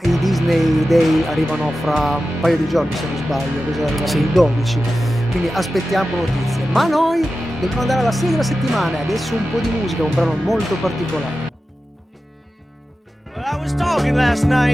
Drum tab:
RD |x-x-x-x-x-x-x-x-|x-x-x-x-x-x-x-x-|x-x-x-x-x-x-x-x-|
SD |-o--o-------o---|----o-------o---|-o--o-------o---|
BD |o-------o-------|o-o---o---o---o-|o-------o-------|